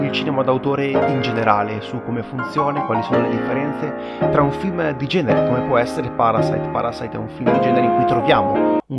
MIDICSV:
0, 0, Header, 1, 3, 480
1, 0, Start_track
1, 0, Key_signature, -4, "major"
1, 0, Tempo, 724638
1, 623, Time_signature, 6, 3, 24, 8
1, 5831, End_track
2, 0, Start_track
2, 0, Title_t, "Upright piano"
2, 0, Program_c, 0, 0
2, 0, Note_on_c, 0, 32, 59
2, 0, Note_on_c, 0, 44, 59
2, 0, Note_on_c, 0, 60, 57
2, 0, Note_on_c, 0, 66, 57
2, 0, Note_on_c, 0, 68, 50
2, 0, Note_on_c, 0, 75, 60
2, 40, Control_c, 0, 64, 127
2, 398, Note_off_c, 0, 60, 0
2, 401, Note_off_c, 0, 66, 0
2, 404, Note_off_c, 0, 68, 0
2, 405, Note_off_c, 0, 75, 0
2, 595, Note_off_c, 0, 44, 0
2, 596, Note_off_c, 0, 32, 0
2, 620, Note_on_c, 0, 61, 80
2, 626, Note_on_c, 0, 68, 76
2, 627, Note_on_c, 0, 44, 64
2, 628, Note_on_c, 0, 32, 68
2, 628, Note_on_c, 0, 70, 74
2, 632, Control_c, 0, 64, 0
2, 634, Note_on_c, 0, 75, 77
2, 671, Note_off_c, 0, 75, 0
2, 675, Note_on_c, 0, 77, 96
2, 730, Control_c, 0, 64, 127
2, 1122, Note_off_c, 0, 61, 0
2, 1126, Note_off_c, 0, 68, 0
2, 1127, Note_off_c, 0, 70, 0
2, 1150, Note_off_c, 0, 77, 0
2, 1580, Note_on_c, 0, 89, 50
2, 1585, Note_on_c, 0, 84, 47
2, 1697, Note_off_c, 0, 89, 0
2, 1699, Note_off_c, 0, 84, 0
2, 1709, Note_on_c, 0, 85, 69
2, 1712, Note_on_c, 0, 80, 50
2, 1821, Note_off_c, 0, 85, 0
2, 1823, Note_off_c, 0, 80, 0
2, 1831, Note_on_c, 0, 84, 60
2, 1835, Note_on_c, 0, 79, 51
2, 1942, Note_off_c, 0, 84, 0
2, 1944, Note_off_c, 0, 79, 0
2, 1950, Note_on_c, 0, 82, 53
2, 1953, Note_on_c, 0, 77, 48
2, 2041, Note_off_c, 0, 44, 0
2, 2042, Note_off_c, 0, 32, 0
2, 2065, Note_on_c, 0, 60, 81
2, 2070, Note_on_c, 0, 34, 76
2, 2070, Note_on_c, 0, 68, 75
2, 2073, Control_c, 0, 64, 0
2, 2073, Note_on_c, 0, 46, 73
2, 2073, Note_on_c, 0, 70, 77
2, 2076, Note_on_c, 0, 74, 96
2, 2176, Note_off_c, 0, 82, 0
2, 2178, Note_off_c, 0, 77, 0
2, 2183, Control_c, 0, 64, 127
2, 2565, Note_off_c, 0, 60, 0
2, 2568, Note_off_c, 0, 68, 0
2, 2570, Note_off_c, 0, 70, 0
2, 2571, Note_off_c, 0, 74, 0
2, 2762, Note_off_c, 0, 34, 0
2, 2764, Note_off_c, 0, 46, 0
2, 2784, Note_on_c, 0, 65, 54
2, 2785, Note_on_c, 0, 61, 63
2, 2789, Note_on_c, 0, 39, 61
2, 2790, Note_on_c, 0, 51, 63
2, 2793, Note_on_c, 0, 67, 43
2, 2795, Control_c, 0, 64, 0
2, 2797, Note_on_c, 0, 75, 66
2, 2833, Note_off_c, 0, 67, 0
2, 2836, Note_on_c, 0, 68, 53
2, 2893, Control_c, 0, 64, 127
2, 3285, Note_off_c, 0, 65, 0
2, 3286, Note_off_c, 0, 61, 0
2, 3291, Note_off_c, 0, 75, 0
2, 3311, Note_off_c, 0, 68, 0
2, 3481, Note_off_c, 0, 39, 0
2, 3482, Note_off_c, 0, 51, 0
2, 3501, Note_on_c, 0, 60, 77
2, 3504, Note_on_c, 0, 51, 62
2, 3505, Note_on_c, 0, 63, 77
2, 3506, Note_on_c, 0, 39, 66
2, 3510, Note_on_c, 0, 68, 79
2, 3512, Note_on_c, 0, 74, 77
2, 3515, Control_c, 0, 64, 0
2, 3552, Note_off_c, 0, 74, 0
2, 3555, Note_on_c, 0, 75, 84
2, 3650, Control_c, 0, 64, 127
2, 4003, Note_off_c, 0, 60, 0
2, 4005, Note_off_c, 0, 63, 0
2, 4008, Note_off_c, 0, 68, 0
2, 4030, Note_off_c, 0, 75, 0
2, 4199, Note_off_c, 0, 39, 0
2, 4199, Note_off_c, 0, 51, 0
2, 4216, Note_on_c, 0, 61, 62
2, 4220, Note_on_c, 0, 51, 51
2, 4220, Note_on_c, 0, 65, 56
2, 4222, Note_on_c, 0, 39, 54
2, 4224, Note_on_c, 0, 66, 41
2, 4228, Note_on_c, 0, 75, 63
2, 4235, Control_c, 0, 64, 0
2, 4267, Note_on_c, 0, 67, 56
2, 4268, Note_off_c, 0, 66, 0
2, 4347, Control_c, 0, 64, 127
2, 4720, Note_off_c, 0, 61, 0
2, 4722, Note_off_c, 0, 65, 0
2, 4726, Note_off_c, 0, 75, 0
2, 4746, Note_off_c, 0, 67, 0
2, 4916, Note_off_c, 0, 51, 0
2, 4917, Note_off_c, 0, 39, 0
2, 4942, Note_on_c, 0, 58, 79
2, 4942, Note_on_c, 0, 63, 74
2, 4946, Note_on_c, 0, 44, 65
2, 4947, Note_on_c, 0, 32, 59
2, 4948, Note_on_c, 0, 65, 77
2, 4950, Note_on_c, 0, 68, 80
2, 4951, Note_on_c, 0, 71, 75
2, 4953, Control_c, 0, 64, 0
2, 4991, Note_off_c, 0, 71, 0
2, 4994, Note_on_c, 0, 72, 97
2, 5066, Control_c, 0, 64, 127
2, 5443, Note_off_c, 0, 58, 0
2, 5443, Note_off_c, 0, 63, 0
2, 5446, Note_off_c, 0, 65, 0
2, 5447, Note_off_c, 0, 68, 0
2, 5469, Note_off_c, 0, 72, 0
2, 5660, Note_on_c, 0, 58, 62
2, 5661, Note_on_c, 0, 63, 62
2, 5664, Note_on_c, 0, 65, 57
2, 5665, Note_on_c, 0, 68, 59
2, 5669, Note_on_c, 0, 72, 62
2, 5831, Note_off_c, 0, 32, 0
2, 5831, Note_off_c, 0, 44, 0
2, 5831, Note_off_c, 0, 58, 0
2, 5831, Note_off_c, 0, 63, 0
2, 5831, Note_off_c, 0, 65, 0
2, 5831, Note_off_c, 0, 68, 0
2, 5831, Note_off_c, 0, 72, 0
2, 5831, End_track
3, 0, Start_track
3, 0, Title_t, "French horn"
3, 0, Program_c, 1, 60
3, 4960, Note_on_c, 1, 65, 93
3, 5432, Note_on_c, 1, 61, 80
3, 5442, Note_off_c, 1, 65, 0
3, 5675, Note_on_c, 1, 63, 85
3, 5685, Note_off_c, 1, 61, 0
3, 5831, Note_off_c, 1, 63, 0
3, 5831, End_track
0, 0, End_of_file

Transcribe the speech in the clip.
il cinema d'autore in generale, su come funziona, quali sono le differenze tra un film di genere, come può essere Parasite. Parasite è un film di genere in cui troviamo un